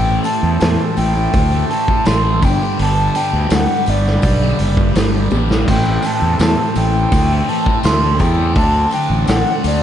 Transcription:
Already playing: A1 A2 E3 A3 E4 G4 A4 C5 G5
0.06 tambourine
0.24 A2 E3 A3 A5, open hi-hat, tambourine
0.43 E2
0.60 E2 A2 E3 A3 A5, snare, open hi-hat, tambourine
0.79 tambourine
0.96 A1 A2 E3 A3 G5, open hi-hat, tambourine
1.15 muted distorted electric guitar stroke, tambourine
1.33 D2, kick, open hi-hat, tambourine
1.51 E3 A3, tambourine
1.69 A2 E3 A3 A5, open hi-hat
1.88 muted distorted electric guitar stroke, kick, tambourine
2.05 A1 A2 E3 A3 C6, snare, open hi-hat, tambourine
2.42 G1 G2 D3 G3 D4 G4 B4 G5, kick, open hi-hat, tambourine
2.61 D3 G3
2.77 G1 G2 D3 G3 A5, open hi-hat, tambourine
2.97 tambourine
3.14 G2 D3 G3 G5, open hi-hat, tambourine
3.33 D2, tambourine
3.50 D2 G2 D3 G3 F#5, snare, open hi-hat, tambourine
3.69 tambourine
3.86 G1 G2 D3 G3 D5, open hi-hat, tambourine
4.05 muted distorted electric guitar stroke, snare, tambourine
4.22 B1, kick, open hi-hat, tambourine
4.40 D3 G3, tambourine
4.59 F#1 G2 D3 G3, open hi-hat, tambourine
4.77 muted distorted electric guitar stroke, kick, tambourine
4.95 G1 G2 D3 G3, snare, open hi-hat, tambourine
5.31 A1 G2 D3 G3, high tom, tambourine
5.48 D3 G3, snare, tambourine
5.67 A1 A2 E3 A3 C4 E4 A4 G5, kick, open hi-hat, crash
5.85 tambourine
6.02 A2 E3 A3, open hi-hat, tambourine
6.06 A5
6.22 E2
6.39 E2 A2 E3 A3 A5, snare, open hi-hat, tambourine
6.58 tambourine
6.75 A1 A2 E3 A3 G5, open hi-hat, tambourine
6.94 muted distorted electric guitar stroke, tambourine
7.12 D2, kick, open hi-hat, tambourine
7.29 E3 A3
7.47 A2 E3 A3 A5, open hi-hat
7.66 muted distorted electric guitar stroke, kick, tambourine
7.83 D2 A2 E3 A3 C6, snare, open hi-hat, tambourine
8.19 E2 A2 E3 A3 G5, kick, open hi-hat, tambourine
8.37 E3 A3
8.55 D2 D3 F#3 A3 C4 D4 A5, kick, open hi-hat
8.73 tambourine
8.91 D3 A3 D4 G5, open hi-hat, tambourine
9.10 A1
9.27 A1 D3 A3 D4 F#5, snare, open hi-hat, tambourine
9.47 tambourine
9.63 D2 D3 A3 D4 D5, open hi-hat, tambourine

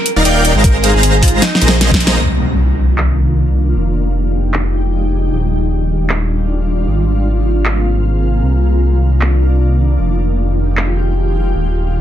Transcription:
0.06 closed hi-hat
0.16 D#1 D#4 A#4 D5 F5 A#5 A#6
0.25 D#1 D#4 A#4 D5 F5 G5 G6, closed hi-hat
0.45 closed hi-hat
0.55 G#1 G#3 G#4 C5 F5 A#5 A#6
0.64 A#4, kick, closed hi-hat
0.84 closed hi-hat
0.94 G#1 G#4 C5 F5 A#5 A#6
1.03 closed hi-hat
1.23 F4, kick, open hi-hat
1.28 closed hi-hat
1.42 D#4, snare, closed hi-hat
1.55 snare
1.62 A#1 A#3 G#4 C5 D#5 A#5 A#6, closed hi-hat
1.68 snare
1.81 snare, closed hi-hat
1.91 kick, snare
2.00 closed hi-hat
2.07 snare
2.20 C2 D#3 A#3 D4 F4, crash, impact
2.98 clap
3.76 F1 F3 G#3 D#4 G4
4.54 clap
5.32 D#1 D#3 G3 D4 F4
6.10 clap
6.87 G#1 C3 G#3 A#3
7.65 clap
8.43 C2 D#3 D4
9.21 clap
9.99 F1 G#3 F4 G4
10.77 clap
11.55 D#1 G3 D4

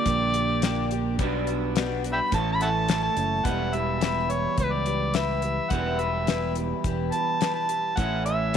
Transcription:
Already playing: A#2 D3 G3 D4 F4 A#4 D5 G5 D6
0.06 A#1 F3 A#3 D4 G4, kick, closed hi-hat
0.34 F3 A#3 D4 G4, closed hi-hat
0.62 A#2 D3 F3 A#3 D4 G4, snare, closed hi-hat
0.91 F3 A#3 D4 G4, closed hi-hat
1.19 B1 B2 G3 B3 D4 F#4 F#5 B5, kick, closed hi-hat
1.47 B3 D4 F#4, closed hi-hat
1.76 B2 G3 B3 D4 F#4, snare, closed hi-hat
2.04 B3 D4 F#4, closed hi-hat
2.13 E5 G5 B5
2.31 A1 A2 E3 A3 C#4 E4 A4 E5 A5 C#6, kick, closed hi-hat
2.52 B5
2.60 A3 C#4 E4 A4 E5 F#5 A5, closed hi-hat
2.88 E3 A3 C#4 E4 A4, snare, closed hi-hat
3.03 A5
3.16 F#1 A3 C#4 E4 A4, closed hi-hat
3.44 E1 E2 B2 E3 G3 B3 E4 G4 B4 F#5, kick, closed hi-hat
3.73 E4 G4 B4 E5, closed hi-hat
4.01 E3 E4 G4 B4, snare, closed hi-hat
4.29 B4 C#5, closed hi-hat
4.57 C#2 E3 E4 G4 B4, kick, closed hi-hat
4.72 D5
4.86 E4 G4 B4, closed hi-hat
5.14 E3 E4 G4 B4 E5, snare, closed hi-hat
5.42 E4 G4 B4, closed hi-hat
5.70 E1 E2 B2 E3 G3 B3 E4 G4 B4 F#5, kick, closed hi-hat
5.98 E4 G4 B4 E5, closed hi-hat
6.27 E3 E4 G4 B4, snare, closed hi-hat
6.55 E4 G4 B4, closed hi-hat
6.84 E1 E3 E4 G4 B4, kick, closed hi-hat
7.12 E4 G4 B4 A5, closed hi-hat
7.41 E3 E4 G4 B4, snare, closed hi-hat
7.55 A5
7.69 E4 G4 B4, closed hi-hat
7.97 A1 A2 E3 A3 C#4 E4 C#5 F#5, kick, closed hi-hat
8.25 C#4 E4 C#5 E5, closed hi-hat

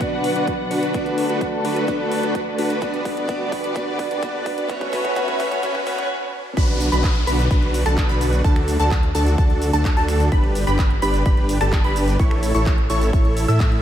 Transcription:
Already playing: B2 F#3 D4 B4 F#5, riser
0.00 B3 D4 F#4 B4 D5, kick, closed hi-hat
0.24 open hi-hat
0.36 D4 F#4 B4, closed hi-hat
0.47 kick, closed hi-hat
0.71 D4 F#4 B4, open hi-hat
0.83 closed hi-hat
0.93 D2 D3 A3 B3 D4 F#4 A4 B4 D5, kick, closed hi-hat
1.06 closed hi-hat
1.18 open hi-hat
1.29 D4 F#4 B4, closed hi-hat
1.41 kick, closed hi-hat
1.65 D4 F#4 B4, open hi-hat
1.76 closed hi-hat
1.87 B3 D4 F#4 B4 D5, kick, closed hi-hat
2.12 open hi-hat
2.23 D4 F#4 B4, closed hi-hat
2.35 kick, closed hi-hat
2.58 D4 F#4 B4, open hi-hat
2.70 closed hi-hat
2.81 G2 G3 B3 D4 F#4 B4 D5, kick, closed hi-hat
2.94 closed hi-hat
3.05 kick, open hi-hat
3.17 D4 F#4 B4, closed hi-hat
3.28 B3 D4 F#4 B4 D5, kick, closed hi-hat
3.52 kick, open hi-hat
3.64 D4 F#4 B4, closed hi-hat
3.75 B3 D4 F#4 B4 D5, kick, closed hi-hat
3.99 kick, open hi-hat
4.11 D4 F#4 B4, closed hi-hat
4.21 B3 D4 F#4 B4 D5, kick, closed hi-hat
4.46 kick, open hi-hat
4.58 D4 F#4 B4, closed hi-hat
4.68 A2 E3 B3 C#4 F#4 A4 B4 C#5 E5, kick, closed hi-hat
4.81 kick, closed hi-hat
4.92 B3 C#4 F#4 B4 C#5, kick, open hi-hat
5.05 kick, closed hi-hat
5.15 B3 C#4 F#4 B4 C#5, kick, closed hi-hat
5.28 kick, closed hi-hat
5.39 B3 C#4 F#4 B4 C#5, kick, open hi-hat
5.51 kick, closed hi-hat
5.62 B3 C#4 F#4 B4 C#5, kick, closed hi-hat
5.75 kick
5.86 B3 C#4 F#4 B4 C#5, kick, open hi-hat
5.98 kick, closed hi-hat
6.57 B1 D4 F#4 B4 B5, kick, closed hi-hat, crash, downlifter, shaker
6.69 closed hi-hat
6.80 open hi-hat, shaker
6.92 B1 D4 F#4 B4 B5, closed hi-hat, shaker
7.04 kick, clap, closed hi-hat, shaker
7.16 closed hi-hat
7.27 B1 D4 F#4 B4 B5, open hi-hat, shaker
7.39 closed hi-hat, shaker
7.51 B1 D4 F#4 B4 B5, kick, closed hi-hat, shaker
7.63 closed hi-hat
7.74 open hi-hat, shaker
7.86 B1 D4 F#4 A4 A5, finger snap, shaker
7.98 kick, clap, closed hi-hat, shaker
8.09 B1 D4 F#4 B4 B5, closed hi-hat
8.21 open hi-hat, shaker
8.33 closed hi-hat, shaker
8.44 D2 D4 F#4 A4 A5, kick, closed hi-hat, shaker
8.56 finger snap, closed hi-hat
8.68 open hi-hat, shaker
8.80 D2 D4 F#4 A4 A5, closed hi-hat, shaker
8.91 kick, clap, closed hi-hat, shaker
9.03 closed hi-hat
9.15 D2 D4 F#4 A4 A5, open hi-hat, shaker
9.27 closed hi-hat, shaker
9.38 D2 D4 F#4 A4 A5, kick, closed hi-hat, shaker
9.50 closed hi-hat
9.62 open hi-hat, shaker
9.73 D2 D4 F#4 A4 A5, closed hi-hat, shaker
9.85 kick, clap, closed hi-hat, shaker
9.97 D2 D4 F#4 A4 A5, closed hi-hat
10.08 finger snap, open hi-hat, shaker
10.20 closed hi-hat, shaker
10.32 G1 D4 G4 B4 B5, kick, closed hi-hat, shaker
10.44 closed hi-hat
10.55 open hi-hat, shaker
10.67 G1 D4 G4 B4 B5, closed hi-hat, shaker
10.79 kick, clap, closed hi-hat, shaker
10.90 closed hi-hat
11.02 G1 D4 G4 B4 B5, open hi-hat, shaker
11.14 closed hi-hat, shaker
11.26 G1 D4 G4 B4 B5, kick, closed hi-hat, shaker
11.37 closed hi-hat
11.49 open hi-hat, shaker
11.61 G1 D4 G4 A4 A5, finger snap, shaker
11.73 kick, clap, closed hi-hat, shaker
11.84 G1 D4 G4 B4 B5, closed hi-hat
11.96 open hi-hat, shaker
12.08 closed hi-hat, shaker
12.19 A1 E4 A4 C#5 C#6, kick, closed hi-hat, shaker
12.31 finger snap, closed hi-hat
12.43 open hi-hat, shaker
12.55 A1 E4 A4 C#5 C#6, closed hi-hat, shaker
12.66 kick, clap, closed hi-hat, shaker
12.78 closed hi-hat
12.90 A1 E4 A4 C#5 C#6, open hi-hat, shaker
13.02 closed hi-hat, shaker
13.13 A1 E4 A4 C#5 C#6, kick, closed hi-hat, shaker
13.25 closed hi-hat
13.37 open hi-hat, shaker
13.48 A2 E4 A4 E5 E6, closed hi-hat, shaker
13.60 kick, clap, closed hi-hat, shaker
13.72 closed hi-hat

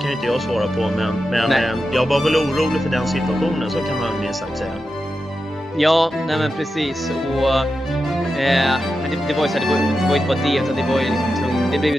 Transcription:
Already playing: D2 D3 A3 D4 G4 D5 B5
0.23 F#1 F#2 A3 D4 A4 D5 A5
0.60 A3 D4 A4 D5
1.36 F1 F2 A3 D4 A4 D5 F5
1.74 A3 D4 A4 D5 A5
1.93 C6
2.12 A3 D4 A4 D5 D6
2.51 F#1 F#2 C4 D#4 A4 C5 C6
2.70 A5
2.90 C4 D#4 A4 C5 F#5
3.67 G1 G2 G3 D4 G4 D5 B5
4.26 A5
4.46 E1 E2 G3 E4 G4 C5 G5
4.87 G1 G2 G3 D4 G4 D5 C6
5.29 G3 D4 G4 B5
5.50 A4
5.71 B4
5.92 G4
6.11 E2 E3 E4 E5
6.31 A2 A3 A4 A5
6.50 G2 G3 G4 G5
6.80 F2 F3 F4 F5
6.89 E2 E3 E4 E5
7.28 C2 C3 C4 C5
7.86 D2 D3 D4 D5
8.05 F2 F3 F4 F5
8.25 E2 E3 E4 E5
8.44 F2 F3 D4 A4 D5 F5
8.63 A3 F4 F5 A5
8.82 F3 G3 D4 A4 D5 G5
9.01 F3 A3 F4 F5
9.21 F3 D4 A4 D5
9.41 G3 A3 F4 F5 G5
9.58 F#2 F#3 A3 C4 F#4 D5 A5
9.78 A3 D4 C5
9.97 F#3 C4 F#4 D5 F#5
10.15 E3 A3 D4 C5 E5
10.35 D3 F#3 C4 F#4 D5
10.56 C3 A3 D4 C5
10.76 F2 F3 A3 B3 F4 D5 A5
10.95 G3 D4 B4
11.14 F3 B3 F4 D5
11.32 G3 D4 B4
11.52 F3 G3 B3 F4 D5 G5
11.70 G3 D4 B4
11.88 E2 E3 C4 D4 G4 C5 D6

